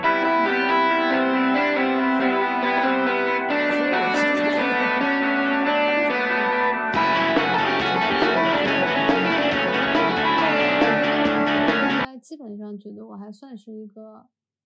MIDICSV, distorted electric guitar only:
0, 0, Header, 1, 2, 480
1, 0, Start_track
1, 0, Tempo, 431344
1, 42, Time_signature, 4, 2, 24, 8
1, 13409, End_track
2, 0, Start_track
2, 0, Title_t, "Distorted electric guitar"
2, 0, Program_c, 0, 30
2, 7961, Note_on_c, 0, 66, 104
2, 7971, Note_on_c, 0, 61, 90
2, 7976, Note_on_c, 0, 54, 73
2, 7976, Note_on_c, 0, 57, 78
2, 8273, Note_off_c, 0, 66, 0
2, 8278, Note_off_c, 0, 61, 0
2, 8280, Note_off_c, 0, 54, 0
2, 8280, Note_off_c, 0, 57, 0
2, 8444, Note_on_c, 0, 61, 75
2, 8444, Note_on_c, 0, 66, 86
2, 8452, Note_on_c, 0, 57, 81
2, 8456, Note_on_c, 0, 54, 75
2, 8754, Note_off_c, 0, 61, 0
2, 8755, Note_off_c, 0, 66, 0
2, 8758, Note_off_c, 0, 57, 0
2, 8760, Note_off_c, 0, 54, 0
2, 8912, Note_on_c, 0, 66, 111
2, 8927, Note_on_c, 0, 61, 100
2, 8928, Note_on_c, 0, 57, 90
2, 8931, Note_on_c, 0, 54, 82
2, 9228, Note_off_c, 0, 66, 0
2, 9236, Note_off_c, 0, 57, 0
2, 9236, Note_off_c, 0, 61, 0
2, 9238, Note_off_c, 0, 54, 0
2, 9403, Note_on_c, 0, 66, 84
2, 9405, Note_on_c, 0, 61, 76
2, 9415, Note_on_c, 0, 57, 79
2, 9417, Note_on_c, 0, 54, 61
2, 9713, Note_off_c, 0, 66, 0
2, 9715, Note_off_c, 0, 61, 0
2, 9719, Note_off_c, 0, 57, 0
2, 9721, Note_off_c, 0, 54, 0
2, 9879, Note_on_c, 0, 66, 96
2, 9881, Note_on_c, 0, 61, 101
2, 9888, Note_on_c, 0, 57, 92
2, 9892, Note_on_c, 0, 54, 80
2, 10192, Note_off_c, 0, 66, 0
2, 10193, Note_off_c, 0, 61, 0
2, 10196, Note_off_c, 0, 57, 0
2, 10198, Note_off_c, 0, 54, 0
2, 10355, Note_on_c, 0, 66, 100
2, 10366, Note_on_c, 0, 61, 86
2, 10369, Note_on_c, 0, 57, 92
2, 10372, Note_on_c, 0, 54, 73
2, 10670, Note_off_c, 0, 66, 0
2, 10675, Note_off_c, 0, 61, 0
2, 10677, Note_off_c, 0, 57, 0
2, 10678, Note_off_c, 0, 54, 0
2, 10824, Note_on_c, 0, 66, 104
2, 10829, Note_on_c, 0, 61, 102
2, 10831, Note_on_c, 0, 57, 103
2, 10836, Note_on_c, 0, 54, 94
2, 11144, Note_off_c, 0, 66, 0
2, 11147, Note_off_c, 0, 57, 0
2, 11147, Note_off_c, 0, 61, 0
2, 11150, Note_off_c, 0, 54, 0
2, 11310, Note_on_c, 0, 66, 96
2, 11323, Note_on_c, 0, 62, 72
2, 11327, Note_on_c, 0, 57, 74
2, 11332, Note_on_c, 0, 50, 64
2, 11627, Note_off_c, 0, 66, 0
2, 11634, Note_off_c, 0, 62, 0
2, 11636, Note_off_c, 0, 57, 0
2, 11638, Note_off_c, 0, 50, 0
2, 11783, Note_on_c, 0, 66, 102
2, 11789, Note_on_c, 0, 62, 83
2, 11792, Note_on_c, 0, 57, 94
2, 11796, Note_on_c, 0, 50, 86
2, 12104, Note_off_c, 0, 66, 0
2, 12107, Note_off_c, 0, 62, 0
2, 12109, Note_off_c, 0, 57, 0
2, 12110, Note_off_c, 0, 50, 0
2, 12279, Note_on_c, 0, 66, 90
2, 12286, Note_on_c, 0, 62, 89
2, 12288, Note_on_c, 0, 57, 78
2, 12295, Note_on_c, 0, 50, 84
2, 12592, Note_off_c, 0, 66, 0
2, 12596, Note_off_c, 0, 57, 0
2, 12596, Note_off_c, 0, 62, 0
2, 12600, Note_off_c, 0, 50, 0
2, 12762, Note_on_c, 0, 66, 106
2, 12767, Note_on_c, 0, 62, 112
2, 12768, Note_on_c, 0, 50, 85
2, 12769, Note_on_c, 0, 57, 98
2, 13074, Note_off_c, 0, 66, 0
2, 13076, Note_off_c, 0, 62, 0
2, 13077, Note_off_c, 0, 50, 0
2, 13077, Note_off_c, 0, 57, 0
2, 13235, Note_on_c, 0, 66, 77
2, 13241, Note_on_c, 0, 62, 77
2, 13246, Note_on_c, 0, 50, 71
2, 13247, Note_on_c, 0, 57, 80
2, 13409, Note_off_c, 0, 50, 0
2, 13409, Note_off_c, 0, 57, 0
2, 13409, Note_off_c, 0, 62, 0
2, 13409, Note_off_c, 0, 66, 0
2, 13409, End_track
0, 0, End_of_file